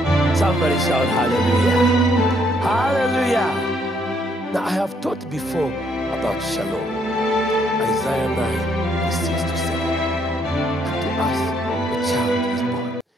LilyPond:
<<
  \new Staff \with { instrumentName = "Violin section" } { \time 6/8 \key c \major \tempo 4. = 46 d''16 e''16 f''8. a''16 b''4 a''8 | g''2~ g''8 r8 | c''8 e''4 a''4. | g''4 f''8 e''4. |
d''8 f''16 a''16 g''16 a''16 b''4 b'8 | }
  \new Staff \with { instrumentName = "Viola section" } { \time 6/8 \key c \major d'16 e'16 f'8. a'16 b'4 a'8 | g'2~ g'8 r8 | c'8 e'4 a'4. | g'4 f'8 e'4. |
d'8 f'16 a'16 g'16 a'16 b'4 b8 | }
  \new Staff \with { instrumentName = "Violin section" } { \time 6/8 \key c \major <c' d'>8 <c' d'>4 <c' dis'>8 <c' dis'>4 | <c' e'>8 <c' e'>4 e'8 d'8 b8 | <g c'>4. <g b>4. | <g c'>4. <g c'>4. |
<a c'>4. <g e'>4. | }
  \new Staff \with { instrumentName = "Cello section" } { \clef bass \time 6/8 \key c \major d16 e16 f8. a16 b4 a8 | g2~ g8 r8 | c8 e4 a4. | g4 f8 e4. |
d8 f16 a16 g16 a16 b4 b,8 | }
  \new Staff \with { instrumentName = "Double bass section" } { \clef bass \time 6/8 \key c \major f,4. fis,4. | g,4. g,4. | c,4. d,4. | e,2. |
f,4. g,4. | }
>>